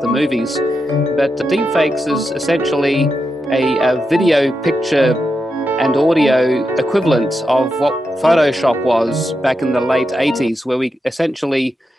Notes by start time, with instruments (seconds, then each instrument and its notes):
Already playing: bassoon D2
0.04 pipe organ A3, flute C#6
0.22 marimba C#5
0.39 grand piano C#4
0.55 grand piano F#4, marimba A4
0.89 pipe organ D3, grand piano C#4, marimba D5
1.06 marimba A4
1.40 pipe organ C#4
1.57 grand piano A4
1.74 grand piano F#4, marimba D5, flute D6
1.92 marimba E5
2.09 pipe organ A3, flute C#6
2.26 marimba C#5
2.43 grand piano C#4
2.60 grand piano F#4, marimba A4
2.94 pipe organ D3, grand piano C#4, marimba D5
3.11 marimba A4
3.45 pipe organ C#4
3.62 grand piano A4
3.79 grand piano F#4, marimba D5, flute D6
3.96 bassoon A2, marimba E5
4.13 pipe organ A3, flute A5
4.30 marimba C#5
4.47 grand piano C#4
4.64 grand piano F#4, marimba A4
4.98 pipe organ D#3, grand piano C#4, marimba D#5
5.15 marimba A4
5.50 pipe organ C#4
5.67 grand piano A4
5.83 grand piano F#4, marimba D#5, flute C#6
6.00 marimba E5
6.18 pipe organ A3, flute A5
6.35 marimba C#5
6.52 grand piano C#4
6.68 grand piano F#4, marimba A4
7.02 pipe organ D#3, grand piano C#4, marimba D#5
7.19 marimba A4
7.54 pipe organ C#4
7.71 grand piano A4
7.88 grand piano F#4, marimba D#5, flute C#6
8.05 bassoon F#2, marimba E5
8.23 pipe organ A#3, flute A#5
8.39 marimba C#5
8.56 grand piano C#4
8.73 grand piano F#4, marimba A#4
9.08 pipe organ D#3, grand piano C#4, marimba D#5
9.24 marimba A#4
9.59 pipe organ C#4
9.76 grand piano A#4
9.93 grand piano F#4, marimba D#5, flute C#6
10.10 marimba E5
10.27 pipe organ A#3, flute A#5
10.44 marimba C#5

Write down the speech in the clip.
the movies. But deepfakes is essentially a, a video, picture, and audio equivalent of what Photoshop was back in the late 80s, where we essentially